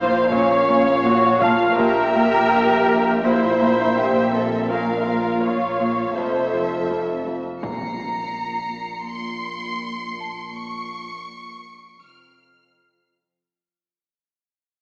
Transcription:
Already playing: A#1 A#2 A#3 F4 C5 F5 C6 D6
0.30 A#2 C#4 C#5 E6, taiko
0.68 A#3
1.04 A#2 F#4
1.41 A#2 F4 F5 A5, taiko
1.78 A#1 A#2 G4 A#4 E5, taiko
2.14 A#3 G4
2.51 A#2
2.88 A#2, taiko
3.24 A#2 E4 C5 E5
3.60 A#3 A#5
3.96 A#2 G4
4.32 A#2 C4 A4
4.69 A#2 C#4 A#4 F5
5.06 A#3 F4 C5
5.43 A#2 C#5 F5
5.80 A#2
6.16 F1 F2 A4 C5 E5
6.53 F3
6.90 F2
7.27 F2
7.61 A#1 A#2 A#5 C7 C#7, impact
7.99 A#5
9.10 C6
10.20 A5
10.56 C#6
11.16 D7
12.02 F1 F2 F6

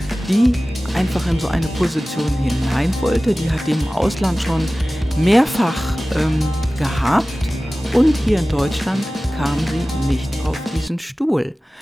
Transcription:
Already playing: G1
0.01 tambourine
0.11 F3, snare, clap, closed hi-hat, tambourine
0.23 snare
0.32 A#3, closed hi-hat, ride, tambourine
0.45 G1, kick, tambourine
0.54 C2 C3 A#3 D#4, kick, closed hi-hat, tambourine
0.67 A#2
0.75 closed hi-hat, ride, tambourine
0.88 snare, tambourine
0.97 D#3, snare, clap, closed hi-hat, tambourine
1.10 C3, snare
1.19 snare, closed hi-hat, ride, tambourine
1.31 D#3, kick, tambourine
1.41 closed hi-hat, tambourine
1.53 kick
1.62 G3, kick, closed hi-hat, ride, tambourine
1.75 D#3, snare, tambourine
1.84 snare, clap, closed hi-hat, tambourine
1.97 C3, snare
2.06 C4, closed hi-hat, ride, tambourine
2.18 snare, tambourine
2.28 C2, kick, closed hi-hat, tambourine
2.50 D#3, snare, closed hi-hat, ride, tambourine
2.62 A#3, snare, tambourine
2.71 A#3, snare, clap, closed hi-hat, tambourine
2.84 closed hi-hat
2.93 C4, closed hi-hat, ride, tambourine
3.06 closed hi-hat, tambourine
3.15 C3, kick, closed hi-hat, tambourine
3.28 closed hi-hat
3.36 D#3, closed hi-hat, ride, tambourine
3.49 kick, tambourine
3.58 C4, clap, closed hi-hat, tambourine
3.72 snare
3.79 D#3, kick, closed hi-hat, ride, tambourine
3.93 tambourine
4.02 C2 C3 C4, kick, closed hi-hat, tambourine
4.14 A#2
4.24 closed hi-hat, ride, tambourine
4.36 snare, tambourine
4.45 D#3, snare, clap, closed hi-hat, tambourine
4.58 C3, snare
4.68 snare, closed hi-hat, ride, tambourine
4.80 D#3, kick, tambourine
4.89 closed hi-hat, tambourine
5.02 kick
5.11 G3, kick, closed hi-hat, ride, tambourine
5.23 D#3, tambourine
5.33 snare, clap, closed hi-hat, tambourine
5.45 C3, snare
5.54 C4, snare, closed hi-hat, ride, tambourine
5.67 snare, tambourine
5.76 C2, snare, closed hi-hat, tambourine
5.90 kick
5.98 D#3, snare, closed hi-hat, ride, tambourine
6.10 A#3, snare, tambourine
6.19 A#3, snare, clap, closed hi-hat, tambourine
6.32 closed hi-hat
6.41 C4, closed hi-hat, ride, tambourine
6.53 closed hi-hat, tambourine
6.63 C3, kick, closed hi-hat, tambourine
6.76 closed hi-hat
6.84 F3, closed hi-hat, ride, tambourine
6.97 kick, tambourine
7.06 A#1 C3, clap, closed hi-hat, tambourine
7.19 snare
7.28 C3, closed hi-hat, ride, tambourine
7.41 A#2, kick, tambourine
7.49 C2 C3 D#4, kick, closed hi-hat, tambourine
7.63 A#2
7.72 closed hi-hat, ride, tambourine
7.84 snare, tambourine
7.93 D#3, snare, clap, closed hi-hat, tambourine
8.06 C3, snare
8.15 snare, closed hi-hat, ride, tambourine
8.28 D#3, kick, tambourine
8.37 closed hi-hat, tambourine
8.50 kick
8.59 G3, kick, closed hi-hat, ride, tambourine
8.71 D#3, snare, tambourine
8.81 snare, clap, closed hi-hat, tambourine
8.93 C3, snare
9.02 C4, closed hi-hat, ride, tambourine
9.15 snare, tambourine
9.24 C2, kick, closed hi-hat, tambourine
9.45 D#3, snare, closed hi-hat, ride, tambourine
9.58 A#3, snare, tambourine
9.67 A#3, snare, clap, closed hi-hat, tambourine
9.80 closed hi-hat
9.89 C4, closed hi-hat, ride, tambourine
10.02 closed hi-hat, tambourine
10.10 C3, kick, closed hi-hat, tambourine
10.23 closed hi-hat
10.33 D#3, closed hi-hat, ride, tambourine
10.45 kick, tambourine
10.54 C4, clap, closed hi-hat, tambourine
10.66 snare
10.76 D#3, kick, closed hi-hat, ride, tambourine

